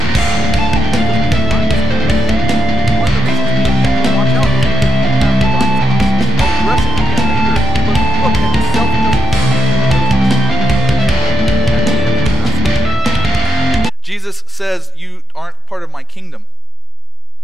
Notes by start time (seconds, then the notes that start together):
0.05 D#1 D#2 A#2
0.15 D1 D2 A2 D3 D5 F5, kick, crash
0.35 D1 D2 A2
0.44 D2 A2
0.54 D1 D2 A2, kick, crash
0.59 F5 A5
0.73 D1 D2 A2 G5, kick
0.78 E5
0.84 D2 A2
0.92 D1 D2 A2, snare, crash
0.97 D5 F5
1.11 D1 D2 A2
1.23 D2 A2
1.31 D1 D2 A2 E5, kick, crash
1.38 A4
1.51 D1 D2 A2, kick
1.62 D2 A2
1.71 D1 D2 A2 D3 D5, kick, crash
1.75 A4
1.90 D1 D2 A2 C5
1.97 D2 A2 A4
2.09 D1 D2 A2 D5, kick, crash
2.14 A4
2.28 D1 D2 A2 F5, kick
2.34 D5
2.39 D2 A2
2.48 D1 D2 A2, snare, crash
2.68 D1 D2 A2
2.78 D2 A2
2.88 A#1 D2 A2, kick, crash
3.07 C2 C3 G3 C4, kick
3.17 C3 G3
3.26 C2 C3 G3 C5 E5, crash
3.46 C2 C3 G3
3.57 C3 G3
3.65 C2 C3 G3 E5 G5, kick, crash
3.85 C2 C3 G3 D5 F5, kick
3.97 C3 G3
4.04 C2 C3 G3 C5 E5, snare, crash
4.25 C2 C3 G3
4.35 C3 G3
4.43 C2 C3 G3 G4 D5, kick, crash
4.62 C2 C3 G3 C4 C5 E5, kick
4.71 C3 G3
4.82 C2 C3 G3, kick, crash
5.02 C2 C3 G3 D5 F5
5.12 C3 G3
5.21 C2 C3 G3 C5, kick, crash
5.25 E5
5.41 C2 C3 G3 E5 A5, kick
5.52 C3 G3
5.60 C2 C3 G3, snare, crash
5.80 C2 C3 G3 E5 G5
5.90 C3 G3
5.99 C2 C3 G3, kick, snare
6.18 C2 C3 G3, snare
6.28 C3 G3
6.37 D1 D2 A2 D3 F5 A5, kick, splash, crash
6.57 D1 D2 A2
6.66 D2 A2
6.77 D1 D2 A2 A5 C6, kick, crash
6.96 D1 D2 A2 G5, kick
7.01 A#5
7.05 D2 A2
7.16 D1 D2 A2 F5 A5, snare, crash
7.36 D1 D2 A2
7.45 D2 A2
7.56 D1 D2 A2 D5 G5, kick, crash
7.75 D1 D2 A2, kick
7.85 D2 A2
7.95 D1 D2 A2 D3 F5 A5, kick, crash
8.14 D1 D2 A2
8.24 D2 A2
8.34 D1 D2 A2 A5 C6, kick, crash
8.54 D1 D2 A2 G5 A#5, kick
8.63 D2 A2
8.74 D1 D2 A2 F5 A5, snare, crash
8.94 D1 D2 A2
9.05 D2 A2
9.13 D1 D2 A2 E5 G5, kick, crash
9.33 C2 C3 G3 C4, kick, crash
9.43 C3 G3
9.52 C2 C3 G3 C5 E5, crash
9.73 C2 C3 G3
9.83 C3 G3
9.91 C2 C3 G3 E5 A5, kick, crash
10.11 C2 C3 G3 E5 G5, kick
10.21 C3 G3
10.30 C2 C3 G3, snare, crash
10.50 C2 C3 G3 C5 F5
10.61 C3 G3
10.69 C2 C3 G3, kick, crash
10.89 C2 C3 G3, kick
10.99 C3 G3 C5 E5
11.09 D1 D2 A2 D3 A4 D5, kick, crash
11.28 D1 D2 A2
11.39 D2 A2
11.48 D1 D2 A2, kick, crash
11.67 D1 D2 A2, kick
11.79 D2 A2
11.87 D1 D2 A2, snare, crash
12.07 D1 D2 A2
12.18 D2 A2
12.25 D1 D2 A2, kick, crash
12.45 D1 D2 A2, snare
12.58 D2 A2
12.65 D1 D2 A2 D5, kick, crash
12.76 D1 D2 A2, kick
12.85 E5
13.06 G#1 G#2 D#3, snare, crash
13.15 D1 D2 A2, kick
13.25 D1 D2 A2 F5, kick
13.33 F1 F2 C3 F3, kick
13.45 F5, crash
13.73 D1 D2 A2, kick
13.84 D1 D2 A2 A5, snare, crash